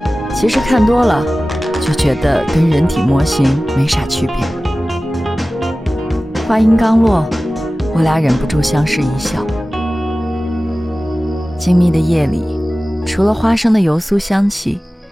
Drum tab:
CC |----------------|x---------------|----------------|----------------|
HH |x-x-x-x-x-x-----|--x-x-x-x-x-x-x-|x-x-x-x-x-x-x-x-|x-x-x-x-x-x-x-x-|
CP |----x-------xxxx|----------------|----------------|----------------|
SD |----o-----------|----o-------o---|----o-------o---|----o-------o---|
BD |o-----o---------|o-o-------o-----|o-----o---------|o-o-------o-----|

CC |----------------|----------------|----------------|
HH |x-x-x-x-x-x-x-x-|----------------|----------------|
CP |----------------|----------------|----------------|
SD |----o-------o---|----------------|----------------|
BD |o-----o-------o-|----------------|----------------|